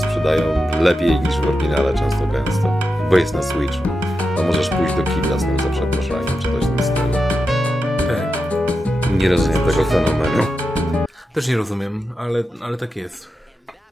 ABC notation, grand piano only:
X:1
M:4/4
L:1/8
Q:1/4=174
K:Db
V:1 name="Grand piano"
[Gg] [Ee]2 [Gg]2 [Ee] [Gg]2 | [F,F]2 [A,A] [Ff]2 [Cc]2 [Gg]- | [Gg] [Ee]2 [Ff]2 [_C_c] [Ff]2 | [K:Blyd] [F,Ff] [A,Ac]2 [F,Ff]2 [F,Ff]2 [=E,=E=e]- |
[=E,=E=e] [=G,=GB]2 [A,Ac]2 [A,Ac]2 [=D,=D=d] | [=D,=D=d] [F,F=A]2 [D,DB]2 [D,Dd]2 [D,Dd]- | [=D,=D=d] [G,GB]2 [G,GB]2 [G,GB]2 [C,Cc] | [C,Cc] [=E,=EG]2 [C,Cc]2 [C,Cc]2 [=D,=D=d] |]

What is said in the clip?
sprzedają lepiej niż w oryginale, często gęsto, bo jest na Switchu. Bo możesz pójść do kibla z tym za przeproszeniem, czy coś w tym stylu. Tak. Nie rozumiem tego fenomenu. Też nie rozumiem, ale, ale tak jest.